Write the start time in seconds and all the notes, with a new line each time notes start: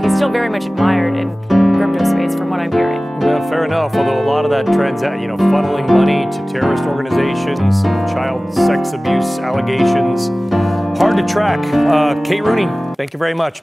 Already playing: D#3
0.03 G3 C4 D#4
0.77 A2 G3 A#3 C#4
1.50 G3 A#3 C#4
1.74 E3
1.99 G3 A#3 C#4
2.72 D3 A3 C4 F4
3.21 A3 C4 F4
3.69 A2
3.93 A3 C4 F4
4.66 D3 G3 A#3 F4
5.39 G3 A#3 F4
5.64 D3
5.88 G3 A#3 F4
6.61 C3 F3 A#3 D#4
7.10 F3 A#3 D#4
7.59 G2
7.84 F3 A#3 D#4
8.56 D#3 G3 C4 F4
9.05 G3 C4 F4
9.54 A#2
9.78 G3 C4 F4
10.51 G2 F3 A#3 D4
10.99 F3 A#3 D4
11.48 D3
11.72 D#3 A#3 D4
12.45 C3 F3 A#3 D#4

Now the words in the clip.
He's still very much admired and crypto space, from what I'm hearing. Yeah, fair enough. Although a lot of that transact, you know, funneling money to terrorist organizations, some child sex abuse allegations, hard to track. Uh, Kate Rooney, thank you very much.